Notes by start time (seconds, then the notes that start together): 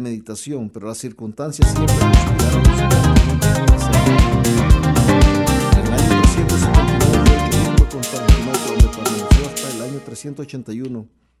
1.61 G#1 C3 D#3 G3 G#3 D#4 G4 C5 G5, kick, closed hi-hat, shaker
1.76 G#3 D#4, closed hi-hat, shaker
1.88 C4, open hi-hat, low conga, shaker
2.01 G#2 D#4 F4, closed hi-hat, shaker
2.13 D#2 G#3 G4, kick, snare, closed hi-hat, shaker
2.26 G#1 G3, low conga, shaker
2.39 D#2 G#3, cross-stick, open hi-hat, shaker
2.52 C2 D#3 C4, closed hi-hat, shaker
2.65 G3 F4 G#4, kick, closed hi-hat, shaker
2.78 G#3, closed hi-hat, high conga, shaker
2.90 G#1 C3 D#3 G3 C4, cross-stick, open hi-hat, low conga, shaker
3.03 D#2 D#4 G#4, closed hi-hat, shaker
3.16 D#4 G4, kick, snare, closed hi-hat, shaker
3.29 G3, closed hi-hat, shaker
3.42 G#1 G#3, open hi-hat, high conga, shaker
3.55 C4 D#4, closed hi-hat, shaker
3.66 C2 C3 D#3 G3 A#3 C4 A#4 D5, kick, closed hi-hat, shaker
3.81 A#3 G4, closed hi-hat, shaker
3.93 C4 D#4 F4, open hi-hat, low conga, shaker
4.05 C3 D4 F4, closed hi-hat, shaker
4.18 A#2 C4 D#4, kick, snare, closed hi-hat, shaker
4.32 C2 G3, low conga, shaker
4.44 A#2 A#3, open hi-hat, shaker
4.57 D#2 G3 C4, closed hi-hat, shaker
4.70 G3 C5, kick, closed hi-hat, shaker
4.83 A#3 C4, closed hi-hat, high conga, shaker
4.95 C2 C3 D#3 G3 A#3 C4, cross-stick, open hi-hat, low conga, shaker
5.08 G2 D4 C5, closed hi-hat, shaker
5.21 D#4 G4, kick, snare, closed hi-hat, shaker
5.34 G3, closed hi-hat, shaker
5.46 C2 A#3 C4, open hi-hat, high conga, shaker
5.60 C4 G4, open hi-hat, shaker
5.72 G1 D3 F3 G3 A#3 F4, kick, closed hi-hat, shaker
5.85 A#3 D4, closed hi-hat, shaker
5.98 A#3 D4, open hi-hat, low conga, shaker
6.10 G2 F4, closed hi-hat, shaker
6.23 F2 G3 G4, kick, snare, closed hi-hat, shaker
6.36 G1 G3, low conga, shaker
6.49 F2 A#3, open hi-hat, shaker
6.62 A#1 D3 D4, closed hi-hat, shaker
6.74 G3 F4 G4, kick, closed hi-hat, shaker
6.87 G3 A#3, closed hi-hat, high conga, shaker
7.00 G1 D3 F3 G3 A#3 D4, cross-stick, open hi-hat, low conga, shaker
7.13 D2 F4 G4, closed hi-hat, shaker
7.26 D4 F4 G4, kick, snare, closed hi-hat, shaker
7.39 G3, closed hi-hat, shaker
7.51 G1 G3 A#3, open hi-hat, high conga, shaker
7.65 D4, closed hi-hat, shaker
7.78 A#3 G#4 D#5, kick, closed hi-hat, shaker
7.91 closed hi-hat, shaker
8.03 open hi-hat, shaker
8.16 closed hi-hat, shaker
8.29 kick, snare, closed hi-hat, shaker
8.42 shaker
8.54 cross-stick, open hi-hat, shaker
8.68 closed hi-hat, shaker
8.80 kick, closed hi-hat, shaker
8.93 closed hi-hat, shaker
9.06 cross-stick, open hi-hat, shaker
9.19 closed hi-hat, shaker
9.31 kick, snare, closed hi-hat, shaker
9.44 closed hi-hat, shaker
9.57 open hi-hat, shaker
9.70 open hi-hat, shaker